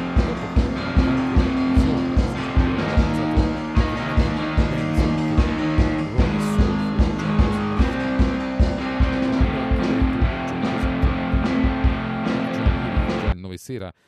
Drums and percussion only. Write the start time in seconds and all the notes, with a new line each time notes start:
0.16 kick, snare, ride
0.36 ride
0.56 kick, snare, ride
0.76 ride
0.96 kick, snare, ride
1.17 ride
1.36 kick, snare, ride
1.56 ride
1.77 kick, snare, ride
1.97 ride
2.17 kick, snare, ride
2.37 ride
2.57 kick, snare
2.78 snare
2.88 snare
2.97 kick, snare, crash, ride
3.17 ride
3.36 kick, snare, ride
3.56 ride
3.76 kick, snare, ride
3.97 ride
4.17 kick, snare, ride
4.36 ride
4.57 kick, snare, ride
4.77 ride
4.97 kick, snare, ride
5.17 ride
5.37 kick, snare, ride
5.58 ride
5.77 kick, snare, ride
5.98 ride
6.18 kick, snare, ride
6.38 ride
6.58 kick, snare, ride
6.78 ride
6.99 kick, snare, ride
7.19 ride
7.38 kick, snare, ride
7.59 ride
7.79 kick, snare, ride
7.99 ride
8.19 kick, snare, ride
8.40 ride
8.60 kick, snare, ride
8.80 ride
9.00 kick, snare
9.12 snare
9.22 snare
9.32 snare
9.40 kick, open hi-hat
9.71 kick
9.81 snare, open hi-hat
10.01 kick
10.22 kick, open hi-hat
10.62 snare, open hi-hat
10.83 kick
11.03 kick, open hi-hat
11.33 kick
11.43 snare, open hi-hat
11.64 kick
11.84 kick, open hi-hat
12.25 snare, open hi-hat
12.66 kick, open hi-hat
12.97 kick
13.07 snare, open hi-hat
13.27 kick